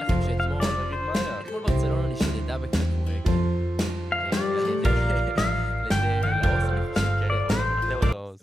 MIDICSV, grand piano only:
0, 0, Header, 1, 2, 480
1, 0, Start_track
1, 0, Tempo, 528634
1, 80, Time_signature, 3, 2, 24, 8
1, 7378, End_track
2, 0, Start_track
2, 0, Title_t, "Grand piano"
2, 0, Program_c, 0, 0
2, 68, Note_on_c, 0, 65, 62
2, 84, Note_on_c, 0, 69, 56
2, 97, Note_on_c, 0, 72, 69
2, 1486, Note_off_c, 0, 65, 0
2, 1494, Note_off_c, 0, 69, 0
2, 1501, Note_off_c, 0, 72, 0
2, 1507, Note_on_c, 0, 64, 71
2, 1518, Note_on_c, 0, 67, 72
2, 1532, Note_on_c, 0, 72, 82
2, 2926, Note_off_c, 0, 64, 0
2, 2931, Note_off_c, 0, 67, 0
2, 2939, Note_off_c, 0, 72, 0
2, 2947, Note_on_c, 0, 65, 73
2, 2958, Note_on_c, 0, 69, 69
2, 2973, Note_on_c, 0, 72, 82
2, 4367, Note_off_c, 0, 65, 0
2, 4372, Note_off_c, 0, 69, 0
2, 4379, Note_off_c, 0, 72, 0
2, 4385, Note_on_c, 0, 65, 60
2, 4399, Note_on_c, 0, 70, 55
2, 4414, Note_on_c, 0, 74, 67
2, 5805, Note_off_c, 0, 65, 0
2, 5812, Note_off_c, 0, 70, 0
2, 5820, Note_off_c, 0, 74, 0
2, 5829, Note_on_c, 0, 65, 65
2, 5845, Note_on_c, 0, 69, 61
2, 5856, Note_on_c, 0, 72, 70
2, 7246, Note_off_c, 0, 65, 0
2, 7254, Note_off_c, 0, 69, 0
2, 7260, Note_off_c, 0, 72, 0
2, 7271, Note_on_c, 0, 65, 63
2, 7285, Note_on_c, 0, 70, 61
2, 7298, Note_on_c, 0, 74, 70
2, 7378, Note_off_c, 0, 65, 0
2, 7378, Note_off_c, 0, 70, 0
2, 7378, Note_off_c, 0, 74, 0
2, 7378, End_track
0, 0, End_of_file